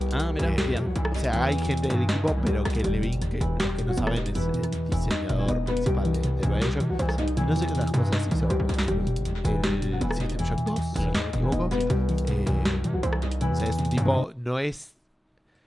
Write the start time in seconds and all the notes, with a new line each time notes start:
Already playing: C2 G3 G4
0.01 closed hi-hat
0.11 closed hi-hat
0.20 closed hi-hat
0.39 C2 E3 E4, closed hi-hat
0.58 G3 G4, snare, closed hi-hat
0.77 C3, closed hi-hat
0.86 C2 F#3 F#4
0.96 C2 E3 E4, closed hi-hat
1.05 cross-stick
1.14 D#4 D#5, closed hi-hat
1.24 closed hi-hat
1.33 E3 E4, closed hi-hat
1.43 E2
1.52 closed hi-hat
1.58 closed hi-hat
1.65 closed hi-hat
1.71 closed hi-hat
1.77 closed hi-hat
1.84 closed hi-hat
1.90 G2 E3 E4, closed hi-hat
2.09 D#4 D#5, snare, closed hi-hat
2.28 C2, closed hi-hat
2.37 E3 E4
2.47 C2 G3 G4, closed hi-hat
2.65 C2, cross-stick, closed hi-hat
2.70 closed hi-hat
2.75 closed hi-hat
2.80 closed hi-hat
2.84 E1 E2 G3 G4, closed hi-hat
3.03 B2, closed hi-hat
3.13 G1, closed hi-hat
3.22 E2, closed hi-hat
3.27 E1
3.41 E1 E2 E3 E4, closed hi-hat
3.60 E2 G3 G4, snare, closed hi-hat
3.78 B2, closed hi-hat
3.88 F#3 F#4
3.97 E1 E3 B3 E4, closed hi-hat
4.07 cross-stick
4.16 D#4 D#5, closed hi-hat
4.26 closed hi-hat
4.35 E2 E3 E4, closed hi-hat
4.54 B2, closed hi-hat
4.63 closed hi-hat
4.73 E2, closed hi-hat
4.92 E1 E2 E3 E4, closed hi-hat
5.11 E2 D#4 D#5, snare, closed hi-hat
5.29 E1 B2, closed hi-hat
5.39 E3 E4
5.48 E1 B3 D#4 D#5, closed hi-hat
5.67 B3 B4, closed hi-hat
5.77 closed hi-hat
5.86 C2 C3 G3 G4, closed hi-hat
6.05 E3, closed hi-hat
6.14 closed hi-hat
6.23 C3, closed hi-hat
6.43 C2 C3 E3 E4, closed hi-hat
6.61 C3 G3 G4, snare, closed hi-hat
6.80 C3 E3, closed hi-hat
6.89 C2 F#3 F#4
6.99 C2 E3 E4 C5, closed hi-hat
7.09 cross-stick
7.18 D#4 D#5, closed hi-hat
7.28 closed hi-hat
7.37 C3 E3 E4, closed hi-hat
7.47 E2
7.56 E3, closed hi-hat
7.62 closed hi-hat
7.68 closed hi-hat
7.75 C3, closed hi-hat
7.81 closed hi-hat
7.87 closed hi-hat
7.94 G2 C3 E3 E4, closed hi-hat
8.12 C3 D#4 D#5, snare, closed hi-hat
8.31 C2 E3, closed hi-hat
8.41 E3 E4
8.50 C2 G3 G4 C5, closed hi-hat
8.60 C2
8.69 C2, closed hi-hat
8.74 closed hi-hat
8.79 snare, closed hi-hat
8.83 closed hi-hat
8.88 E1 E2 G3 G4, closed hi-hat
9.07 B2, closed hi-hat
9.16 G1, closed hi-hat
9.25 E2, closed hi-hat
9.30 E1
9.44 E1 E2 E3 E4, closed hi-hat
9.63 E2 G3 G4, snare, closed hi-hat
9.82 B2, closed hi-hat
9.92 F#3 F#4
10.01 E1 E3 B3 E4, closed hi-hat
10.11 cross-stick
10.20 D#4 D#5, closed hi-hat
10.30 closed hi-hat
10.39 E2 E3 E4, closed hi-hat
10.58 B2, closed hi-hat
10.67 closed hi-hat
10.76 E2, closed hi-hat
10.96 E1 E2 E3 E4, closed hi-hat
11.14 E2 D#4 D#5, snare, closed hi-hat
11.33 E1 B2, closed hi-hat
11.43 E3 E4
11.52 E1 B3 D#4 D#5, closed hi-hat
11.71 B3 B4, closed hi-hat
11.81 closed hi-hat
11.90 C2 C3 G3 G4, closed hi-hat
12.09 E3, closed hi-hat
12.18 closed hi-hat
12.27 C3, closed hi-hat
12.46 C2 C3 E3 E4, closed hi-hat
12.65 C3 G3 G4, snare, closed hi-hat
12.84 C3 E3, closed hi-hat
12.93 C2 F#3 F#4
13.03 C2 E3 E4 C5, closed hi-hat
13.13 cross-stick
13.22 D#4 D#5, closed hi-hat
13.31 closed hi-hat
13.41 C3 E3 E4, closed hi-hat
13.50 E2
13.60 E3, closed hi-hat
13.66 closed hi-hat
13.72 closed hi-hat
13.79 C3, closed hi-hat
13.85 closed hi-hat
13.91 closed hi-hat
13.97 G2 C3 E3 E4, closed hi-hat
14.16 C3 D#4 D#5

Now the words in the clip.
Ah, mira, Eh, bien. O sea, hay gente del equipo, pero Ken Levine, que los que no saben, es el diseñador principal de- del Bioshock. Sí. Y no sé qué otras cosas hizo, porque no- el System Shock 2, Claro. si no me equivoco. Sí. Eh, o sea, es un tipo, no es